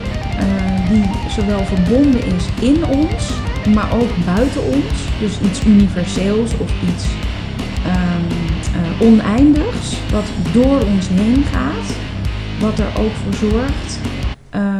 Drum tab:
CC |x---x---x---x---|x---x---x---x---|x---x---x---x---|x---x---x---x---|
SD |----o-------o---|----o-------o---|----o-------o-o-|----o-------o---|
BD |oooooooooooooooo|oooooooooooooooo|oooooooooooooo--|o-----o-o-----o-|

CC |x---x---x---x---|x---x---x---x---|x---x---x-------|x---x---x---x---|
SD |----o-------o---|----o-------o---|----o-------o-o-|----o-------o---|
BD |o-------o-o---o-|o-----o-o-----o-|o-------o-o-----|o-----o-o-----o-|

CC |x---x---x---x---|x---x---x---x---|
SD |----o-------o---|----o-------o---|
BD |o-------o-----o-|o-----o-o-----o-|